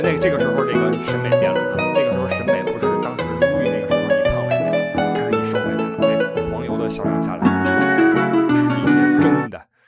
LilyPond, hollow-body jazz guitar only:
\new Staff \with { instrumentName = "Hollow-body jazz guitar" } { \time 3/4 \key a \major \tempo 4 = 171 a'8 cis''8 b'8 gis'8 fis'8 a'8 | \tuplet 3/2 { b'4 cis''8~ cis''8 b'4 } dis''8 cis''8 | b'8 dis''8 cis''8 a'8 gis'8 a'8 | \tuplet 3/2 { b'4 cis''8~ cis''8 b'4 } d''8 cis''8 |
\tuplet 3/2 { d''4 e''8~ e''8 d''4 } fis''8 gis'8 | \tuplet 3/2 { a'4 b'8~ b'8 a'4 } cis''8 b'8 | a'2~ a'8 r8 | \key fis \minor <a cis'>8 <cis' e'>8 <cis' fis'>8 <e' gis'>8 <fis' a'>8 <e' gis'>8 |
<d' fis'>8 <cis' e'>8 <b d'>4. r8 | }